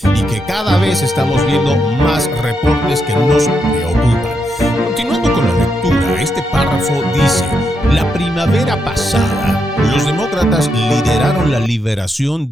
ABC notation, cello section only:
X:1
M:3/4
L:1/16
Q:1/4=93
K:Gm
V:1 name="Cello section" clef=bass
G,, G,, z2 G,, G,, z G,, G,, G,, G,, z | D, D, z2 D, D, z D, D, D, D, z | B,, B,, z2 B,, B,, z B,, B,, B,, B,, z | ^F,, F,, z2 F,, F,, z F,, F,, F,, F,, z |
G,, G,, z2 G,, G,, z G,, G,, G,, G,, z | D, D, z2 D, D, z D, D, D, D, z |]